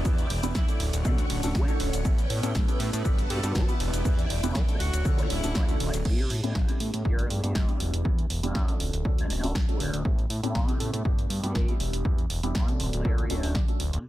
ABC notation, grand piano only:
X:1
M:4/4
L:1/16
Q:"Swing 16ths" 1/4=120
K:Amix
V:1 name="Grand piano"
[B,DEGB] z2 [B,DEGB]2 [A,CDFA]3 [A,CDFA]3 [A,CDFA]2 [A,CDFA]3 | [B,CEGA] z2 [B,CEGA]2 [B,CEGA]3 [B,DFGA]3 [B,DFGA]2 [B,DEGB]3 | [B,DEGB] z2 [B,DEGB]2 [A,CDFA]3 [A,CDFA]3 [A,CDFA]2 [A,CDFA]3 | [A,B,CEG] z2 [A,B,CEG]2 [A,B,CEG]3 [A,B,DFG]3 [A,B,DFG]2 [G,B,DEG]3 |
[G,B,DEG] z2 [G,B,DEG]2 [A,CDFA]3 [A,CDFA]3 [A,CDFA]2 [A,CDFA]3 | [A,B,CEG] z2 [A,B,CEG]2 [A,B,CEG]3 [A,B,DFG]3 [A,B,DFG]2 [G,B,DEG]3 | [G,B,DEG] z2 [G,B,DEG]2 [A,CDFA]3 [A,CDFA]2 [A,CDFA]2 z [A,CDFA] z2 |]